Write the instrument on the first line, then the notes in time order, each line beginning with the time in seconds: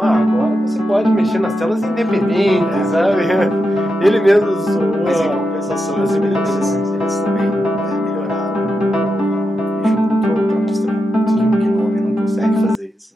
harp
Already playing: F#3 D4
0.01 A3
0.14 F#3
0.27 F#3
0.40 D4
0.79 F#3
1.05 A3
1.18 A3
1.30 A3
1.43 F#3
1.82 E3
2.08 G3
2.21 G3
2.35 G3
2.47 E3
2.60 E3
2.73 D4
3.12 E3
3.38 G3
3.51 G3
3.64 G3
3.76 E3
3.89 E3
4.02 D4
4.41 E3
4.67 G3
4.80 G3
4.93 G3
5.06 E3
5.19 E3
5.32 D4
5.70 E3
5.96 G3
6.09 G3
6.22 G3
6.35 E3
6.48 E3
6.61 D4
7.00 E3
7.26 G3
7.39 G3
7.52 G3
7.65 E3
7.78 E3
7.91 D4
8.29 E3
8.55 G3
8.68 G3
8.80 G3
8.93 E3
9.06 E3
9.19 D4
9.58 E3
9.84 A3
9.97 A3
10.10 A3
10.23 G3
10.36 G3
10.49 D4
10.88 G3
11.14 A3
11.26 A3
11.39 A3
11.52 G3
11.65 G3
11.78 D4
12.17 G3
12.43 A3
12.56 A3
12.68 A3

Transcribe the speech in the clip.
Ah, agora você pode mexer nas telas independentes, É. sabe? Ele mesmo zoou. Mas em compensação, as eles, eles, eles também eh, melhoraram o Mission Control para mostrar. Que o Sim, Gnome não consegue fazer isso.